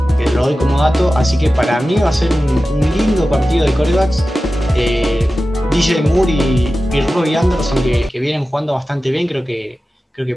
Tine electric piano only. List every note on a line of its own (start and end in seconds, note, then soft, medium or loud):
0.00 0.08 B3 medium
0.00 0.09 D#4 medium
0.00 0.10 E4 medium
0.00 0.11 C#5 medium
0.08 0.58 B3 loud
0.08 0.58 D#4 loud
0.08 0.59 E4 medium
0.08 0.59 C#5 loud
0.59 1.43 B3 medium
0.59 1.43 C#4 medium
0.59 1.44 E4 medium
0.59 1.45 C#5 medium
1.44 1.94 B3 loud
1.44 1.95 C#4 loud
1.44 1.95 E4 medium
1.44 1.96 C#5 loud
1.95 2.79 B3 medium
1.95 2.80 D4 medium
1.95 2.80 A4 medium
1.95 2.81 C#5 medium
2.81 3.30 B3 loud
2.81 3.31 D4 loud
2.81 3.31 A4 medium
2.81 3.32 C#5 loud
3.32 4.16 B3 medium
3.32 4.16 D4 medium
3.32 4.17 A4 medium
3.32 4.17 C#5 medium
4.18 4.23 B3 medium
4.18 4.23 D4 medium
4.18 4.24 A4 medium
4.18 4.24 C#5 loud
4.52 4.67 B3 medium
4.52 4.67 D4 medium
4.52 4.68 A4 medium
4.52 4.68 C#5 medium
4.68 5.52 A3 medium
4.68 5.53 F#4 medium
4.68 5.53 G#4 medium
4.68 5.54 E5 medium
5.53 6.03 A3 loud
5.53 6.04 F#4 medium
5.53 6.04 G#4 medium
5.53 6.05 E5 loud
6.04 6.88 A3 medium
6.04 6.89 F#4 medium
6.04 6.89 G#4 medium
6.04 6.90 E5 medium
6.90 7.40 A3 loud
6.90 7.40 F#4 medium
6.90 7.41 G#4 medium
6.90 7.41 E5 loud
7.41 8.09 D4 medium
7.41 8.09 F#4 medium
7.41 8.09 G4 medium
7.41 8.09 E5 medium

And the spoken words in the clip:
que lo doy como dato, así que para mí va a ser un, un lindo partido de corebacks. Eh, DJ Moore y, y Robbie Anderson, que, vienen jugando bastante bien, creo que, creo que